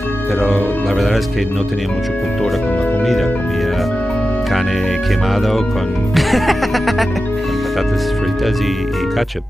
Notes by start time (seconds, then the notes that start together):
Already playing: D#5
0.02 G#1 C#3 E3 C#4 D#4 G#4
0.21 G#4
0.39 G#1 C#4
0.59 E4 G#4
0.68 G#1
0.77 C#4
0.95 A#1 G#4
1.15 C#4
1.33 G#1 G#4
1.51 C#4
1.60 G#1
1.70 G#4
1.87 G#1 B2 G#3 B3 E4 C#5
2.08 G#4
2.25 G#1 B3
2.44 G#4
2.52 B1
2.62 B3 B4
2.81 G#1 G#4
2.99 B3 B4
3.17 B1 G#4
3.36 B3 G#4
3.45 G#1
3.54 G#4
3.72 G#1 A#2 G#3 A#3 C#4 F#4 D#5
3.91 F#4
4.09 G#1 A#3
4.28 F#4
4.39 G#1
4.47 A#3 C#5
4.66 D#2 F#4
4.84 A#3 C#5
5.03 G#1 F#4
5.21 A#3 A#4
5.31 G#1
5.39 F#4
5.58 G#1 B2 B3 D#4 A#4
5.76 G#4
5.95 G#1 B3
6.14 G#4
6.24 F#2
6.32 B3 G#4
6.51 D#2 G#4
6.63 F#4
6.70 B3 G#4
6.88 F#2 G#4
7.00 F#4
7.07 B3 F#4
7.16 G#1
7.26 G#4
7.44 G#1 C#3 E3 C#4 D#4
7.62 G#4
7.81 G#1 C#4
8.00 G#4
8.09 G#1
8.19 C#4
8.37 A#1 G#4
8.55 C#4
8.74 G#1 G#4
8.93 C#4 A#4
9.02 G#1
9.11 G#4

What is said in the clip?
pero la verdad es que no tenía mucha cultura con la comida. Comía carne quemado con, con, con patatas fritas y, y ketchup.